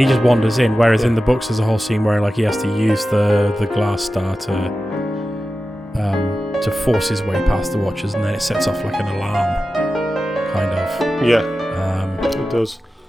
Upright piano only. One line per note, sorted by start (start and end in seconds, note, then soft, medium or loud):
0.00 2.43 C4 medium
0.00 0.25 G4 soft
0.00 0.25 D#5 medium
0.06 2.45 G#1 medium
0.06 2.45 G#2 medium
0.06 2.45 D#4 medium
0.06 2.46 G#4 medium
0.10 2.47 C5 medium
2.48 4.48 G#2 soft
2.48 4.49 C4 soft
2.48 4.88 G4 soft
2.48 2.87 A#4 medium
2.89 2.98 C5 medium
3.30 3.72 G#4 medium
3.70 4.08 F4 medium
4.50 4.87 G#2 soft
4.50 4.87 G3 soft
4.50 4.88 C4 soft
4.90 6.09 D#3 soft
4.90 6.09 G#3 soft
4.90 6.09 C#4 medium
6.12 6.49 D#3 soft
6.12 6.49 G#3 soft
6.12 6.50 C#4 soft
6.12 6.51 G#4 medium
6.54 6.92 C#5 medium
6.94 7.36 A#4 medium
7.33 7.88 C#3 soft
7.33 7.88 F3 soft
7.33 7.88 C4 medium
7.33 7.72 C5 medium
8.14 8.52 C#5 medium
8.55 8.92 C#3 soft
8.55 8.92 F3 soft
8.55 8.93 C4 soft
8.55 8.93 D#5 medium
8.94 9.37 G#5 medium
9.34 9.78 F5 loud
9.75 10.31 D#3 medium
9.75 10.31 G#3 soft
9.75 10.32 C#4 medium
9.75 9.95 D#5 medium
9.95 10.15 A#4 medium
10.16 10.38 C5 medium
10.36 10.58 C#5 medium
10.57 10.79 D#5 medium
10.77 11.20 E5 medium
10.99 12.17 E3 medium
10.99 12.17 B3 soft
10.99 12.18 D4 medium
11.18 11.40 D5 medium
11.39 11.60 C#5 medium
11.59 12.17 D5 medium
12.18 12.58 A1 medium
12.18 12.58 A2 medium
12.18 12.58 A3 medium
12.18 12.58 C#4 medium
12.18 12.58 E4 soft
12.25 12.58 G#4 medium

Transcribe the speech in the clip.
he just wanders in. Whereas Yeah. in the books, there's a whole scene where like he has to use the the glass star to um to force his way past the watchers, and then it sets off like an alarm, kind of. Yeah, Um, it does.